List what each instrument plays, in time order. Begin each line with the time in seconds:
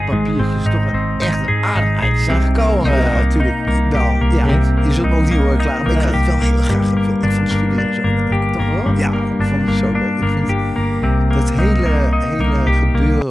Already playing: clean electric guitar G#2 C4 D#4 G#4
0.11 fingered electric bass G#1, clean electric guitar G#2
0.38 fingered electric bass G#1, clean electric guitar C4
0.65 fingered electric bass G#1, clean electric guitar D#4
0.93 fingered electric bass G#1, clean electric guitar C4
1.20 fingered electric bass G#1, clean electric guitar D#4
1.48 fingered electric bass G#2, clean electric guitar G#4
1.75 fingered electric bass G#1, clean electric guitar D#4
2.02 fingered electric bass A#1, clean electric guitar G#4
2.29 fingered electric bass C2, clean electric guitar C3
2.58 clean electric guitar A#3
2.84 fingered electric bass C2, clean electric guitar D#4
3.12 fingered electric bass C2, clean electric guitar A#3
3.40 clean electric guitar D#4
3.67 fingered electric bass C2, clean electric guitar A#3
3.94 fingered electric bass C2, clean electric guitar G4
4.21 fingered electric bass C2, clean electric guitar A#3
4.49 fingered electric bass C2, clean electric guitar C3
4.77 clean electric guitar A#3
5.04 fingered electric bass C2, clean electric guitar D#4
5.31 fingered electric bass C2, clean electric guitar A#3
5.60 clean electric guitar D#4
5.86 fingered electric bass C2, clean electric guitar A#3
6.14 fingered electric bass C2, clean electric guitar G4
6.41 fingered electric bass C2, clean electric guitar A#3
6.69 fingered electric bass G1, clean electric guitar G2
6.97 clean electric guitar A#3
7.23 fingered electric bass G1, clean electric guitar D4
7.50 fingered electric bass G1, clean electric guitar A#3
7.78 clean electric guitar D4
8.04 fingered electric bass G1, clean electric guitar A#3
8.31 fingered electric bass G1, clean electric guitar G4
8.58 fingered electric bass G1, clean electric guitar A#3
8.86 fingered electric bass G1, clean electric guitar G2
9.13 clean electric guitar A#3
9.39 fingered electric bass G1, clean electric guitar D4
9.67 fingered electric bass G1, clean electric guitar A#3
9.95 clean electric guitar D4
10.21 fingered electric bass G1, clean electric guitar A#3
10.48 fingered electric bass G1, clean electric guitar G4
10.76 fingered electric bass G1, clean electric guitar A#3
11.02 fingered electric bass C2, clean electric guitar C3
11.31 clean electric guitar A#3
11.57 fingered electric bass C2, clean electric guitar D#4
11.83 fingered electric bass C2, clean electric guitar A#3
12.13 clean electric guitar D#4
12.39 fingered electric bass C2, clean electric guitar A#3
12.66 fingered electric bass C2, clean electric guitar G4
12.94 fingered electric bass C2, clean electric guitar A#3